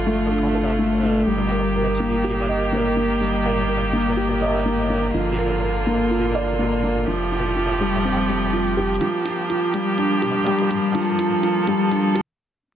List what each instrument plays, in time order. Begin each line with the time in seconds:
Already playing: sub bass G1, string quartet D3 A3 F4, felt piano F3 A3 D4 F4 A4
0.06 felt piano A3
0.31 felt piano D4
0.55 felt piano A4
0.79 felt piano A3
1.03 felt piano A3
1.27 sub bass G1, string quartet D#3 A#3 G4, felt piano G3
1.52 felt piano A#4
1.76 felt piano A#4
2.00 felt piano A#3
2.24 felt piano G4
2.48 felt piano D#5
2.73 felt piano A#3
2.97 felt piano A#3
3.21 felt piano G3
3.45 felt piano A#4
3.69 felt piano A#4
3.93 felt piano A#3
4.17 felt piano G4
4.42 felt piano D#5
4.66 felt piano A#3
4.90 felt piano A#3
5.14 sub bass G1, string quartet D3 F4, felt piano F3
5.38 felt piano A#4
5.63 felt piano A#4
5.87 felt piano A#3
6.11 felt piano F4
6.35 felt piano D5
6.59 felt piano A#3
6.84 felt piano A#3
7.07 sub bass F1, string quartet F3 A3 G4, felt piano F3
7.32 felt piano F4
7.56 felt piano F4
7.81 felt piano G3
8.05 felt piano C4
8.29 felt piano G3
8.53 felt piano F4
8.77 felt piano G4
9.01 felt piano F3, string quartet F3 A#3 G4, closed hi-hat
9.25 felt piano F4, closed hi-hat
9.49 felt piano F4, closed hi-hat
9.74 felt piano G3, closed hi-hat
9.98 felt piano D4, closed hi-hat
10.22 felt piano G4, closed hi-hat
10.46 felt piano G3, closed hi-hat
10.59 closed hi-hat
10.70 felt piano G3, closed hi-hat
10.95 felt piano F3, string quartet A4, closed hi-hat
11.19 felt piano F4, closed hi-hat
11.43 felt piano F4, closed hi-hat
11.67 felt piano G3, closed hi-hat
11.91 felt piano D4, closed hi-hat
12.15 felt piano G4, closed hi-hat